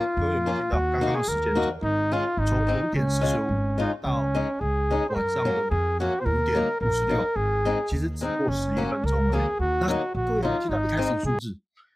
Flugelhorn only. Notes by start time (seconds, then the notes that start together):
Already playing: F4
0.73 F#4
1.14 G#4
1.28 A#4
1.83 D#4
2.12 F4
2.39 D#4
2.96 C#4
3.80 D#4
4.05 C#4
4.60 G#4
5.09 C5
5.15 A#4
5.70 G#4
6.00 F#4
6.20 C5
6.25 A#4
6.81 A#4
7.36 G#4
8.23 D#4
8.49 C#4
9.05 A#4
9.34 G#4
9.60 F#4
9.89 F#4
10.15 F#4
10.44 F4
10.69 D#4
11.25 G#4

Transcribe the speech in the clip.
各位有没有听到刚刚的时间轴？从五点四十五到晚上的五点五十六，其实只过十一分钟而已。那各位有没有听到一开始的数字？